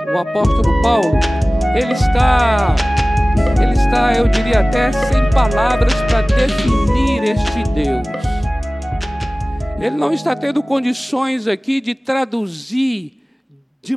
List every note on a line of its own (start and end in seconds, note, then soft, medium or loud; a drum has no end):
0.00 0.38 D#3 medium
0.00 0.40 G#3 medium
0.00 0.41 B3 medium
0.00 0.42 G#4 medium
0.00 0.43 B4 medium
0.06 0.21 C#5 medium
0.25 0.41 D#5 medium
0.40 3.31 E3 medium
0.40 3.32 G#3 medium
0.45 0.63 C#2 loud
0.45 3.53 E3 medium
0.45 3.53 G#3 medium
0.45 3.33 C#4 medium
0.45 3.53 C#4 medium
0.45 3.53 G#4 loud
0.45 3.34 G#4 medium
0.45 0.60 C#6 medium
0.45 kick loud
0.45 closed hi-hat medium
0.49 3.35 C#5 medium
0.64 0.92 C#2 loud
0.64 0.83 B4 medium
0.64 0.92 B5 medium
0.64 kick loud
0.64 closed hi-hat medium
0.84 1.02 C#5 medium
0.84 closed hi-hat medium
0.93 1.09 A5 medium
1.03 1.22 D#5 medium
1.03 closed hi-hat medium
1.13 1.41 C#2 loud
1.13 1.40 G#5 medium
1.13 kick loud
1.23 clap loud
1.23 closed hi-hat medium
1.42 1.79 B1 loud
1.42 kick medium
1.42 closed hi-hat medium
1.61 1.77 F#5 medium
1.61 closed hi-hat medium
1.81 1.96 E5 medium
1.81 1.99 F#5 medium
1.81 closed hi-hat medium
1.91 cross-stick loud
2.00 2.19 C#2 loud
2.00 2.16 F#5 loud
2.00 kick loud
2.00 closed hi-hat medium
2.20 2.67 C#2 loud
2.20 2.75 E5 medium
2.20 2.36 G#5 medium
2.20 kick loud
2.20 closed hi-hat medium
2.39 2.55 E5 medium
2.39 closed hi-hat medium
2.59 2.75 F#5 medium
2.59 closed hi-hat medium
2.69 2.97 C#2 loud
2.69 kick loud
2.78 3.33 G#5 loud
2.78 clap loud
2.78 closed hi-hat medium
2.97 3.17 C#2 loud
2.97 kick medium
2.97 clap medium
2.97 closed hi-hat medium
3.17 3.36 C#2 loud
3.17 kick medium
3.17 closed hi-hat medium
3.35 3.56 C#2 loud
3.35 3.50 E3 medium
3.35 3.56 G#3 soft
3.35 3.55 C#4 soft
3.35 3.57 G#4 soft
3.35 3.55 D#5 medium
3.35 3.53 E5 medium
3.35 kick medium
3.35 open hi-hat medium
3.39 3.57 C#5 medium
3.47 cross-stick medium
3.52 6.62 E3 medium
3.52 6.63 A3 medium
3.56 3.75 F#1 loud
3.56 6.65 E3 medium
3.56 6.65 A3 medium
3.56 6.64 C#4 medium
3.56 6.65 C#4 medium
3.56 6.65 F#4 medium
3.56 3.72 F#5 medium
3.56 kick loud
3.56 closed hi-hat medium
3.61 6.66 C#5 medium
3.76 4.23 F#1 loud
3.76 3.94 C#5 medium
3.76 4.04 G#5 medium
3.76 kick loud
3.76 closed hi-hat medium
3.95 4.14 D#5 medium
3.95 closed hi-hat medium
4.05 4.21 F#5 medium
4.14 4.33 E5 medium
4.14 closed hi-hat medium
4.24 4.53 F#1 loud
4.24 4.70 E5 medium
4.24 kick loud
4.34 4.89 F#5 loud
4.34 clap loud
4.34 closed hi-hat medium
4.53 5.10 F#1 loud
4.53 kick medium
4.53 closed hi-hat medium
4.73 4.89 D#5 medium
4.73 closed hi-hat medium
4.93 5.08 C#5 medium
4.93 5.11 G#5 medium
4.93 closed hi-hat medium
5.02 cross-stick medium
5.12 5.31 F#1 loud
5.12 5.28 D#5 loud
5.12 kick loud
5.12 closed hi-hat medium
5.32 5.78 F#1 loud
5.32 5.87 E5 medium
5.32 5.48 E5 medium
5.32 kick loud
5.32 closed hi-hat medium
5.38 closed hi-hat medium
5.45 closed hi-hat soft
5.51 5.67 C#5 medium
5.51 closed hi-hat medium
5.70 5.86 D#5 medium
5.70 cross-stick medium
5.70 closed hi-hat medium
5.80 6.08 F#1 loud
5.80 kick loud
5.90 6.27 D#5 loud
5.90 clap loud
5.90 closed hi-hat medium
6.09 6.28 F#1 loud
6.09 kick medium
6.09 clap medium
6.09 closed hi-hat medium
6.29 6.66 F#1 loud
6.29 6.45 C#5 loud
6.29 kick loud
6.29 snare medium
6.29 closed hi-hat medium
6.39 snare medium
6.49 6.64 D#5 medium
6.49 snare loud
6.49 open hi-hat medium
6.58 snare loud
6.64 9.74 E3 medium
6.64 9.75 G#3 medium
6.68 6.87 C#2 loud
6.68 9.77 E3 medium
6.68 12.87 G#3 medium
6.68 9.77 C#4 medium
6.68 9.76 C#4 medium
6.68 12.87 G#4 medium
6.68 9.77 G#4 medium
6.68 6.83 C#6 medium
6.68 kick loud
6.68 closed hi-hat medium
6.68 crash medium
6.72 9.78 C#5 medium
6.87 7.16 C#2 loud
6.87 7.06 B4 medium
6.87 7.15 B5 medium
6.87 kick loud
6.87 closed hi-hat medium
7.07 7.26 C#5 medium
7.07 closed hi-hat medium
7.17 7.33 A5 medium
7.26 7.45 D#5 medium
7.26 closed hi-hat medium
7.36 7.64 C#2 loud
7.36 7.63 G#5 medium
7.36 kick medium
7.46 8.01 E5 medium
7.46 clap loud
7.46 closed hi-hat medium
7.65 8.03 B1 loud
7.65 kick medium
7.65 closed hi-hat medium
7.85 8.01 F#5 medium
7.85 closed hi-hat medium
8.04 8.20 E5 medium
8.04 8.23 F#5 medium
8.04 closed hi-hat medium
8.14 cross-stick medium
8.24 8.43 C#2 loud
8.24 8.39 F#5 loud
8.24 kick loud
8.24 closed hi-hat medium
8.43 8.90 C#2 loud
8.43 8.98 E5 medium
8.43 8.59 G#5 medium
8.43 kick loud
8.43 closed hi-hat medium
8.63 8.78 E5 medium
8.63 closed hi-hat medium
8.82 8.98 F#5 medium
8.82 closed hi-hat medium
8.92 9.20 C#2 loud
8.92 kick medium
9.02 9.57 G#5 medium
9.02 clap loud
9.02 closed hi-hat medium
9.21 9.40 C#2 loud
9.21 kick medium
9.21 clap medium
9.21 closed hi-hat medium
9.40 9.59 C#2 loud
9.40 kick medium
9.40 closed hi-hat medium
9.60 9.79 C#2 loud
9.60 9.79 D#5 loud
9.60 9.76 E5 medium
9.60 kick medium
9.60 closed hi-hat medium
9.75 12.85 D#3 medium
9.75 12.86 G#3 medium
9.75 9.95 G#5 medium
9.80 12.88 D#3 medium
9.80 12.87 B3 medium
9.80 12.88 B3 medium
9.80 12.88 G#4 medium
9.84 12.90 B4 medium
9.99 10.18 C#5 medium
9.99 10.26 G#5 medium
10.19 10.37 D#5 medium
10.28 10.44 F#5 medium
10.38 10.57 E5 medium
10.48 10.94 E5 medium
10.58 11.13 F#5 medium
10.96 11.12 D#5 medium
11.16 11.31 C#5 medium
11.16 11.35 G#5 medium
11.35 11.51 D#5 loud
11.55 12.10 D#5 medium
11.55 11.71 E5 medium
11.75 11.90 C#5 medium
11.95 12.10 D#5 medium
12.13 12.50 D#5 medium
12.53 12.68 C#5 medium
12.72 12.87 D#5 medium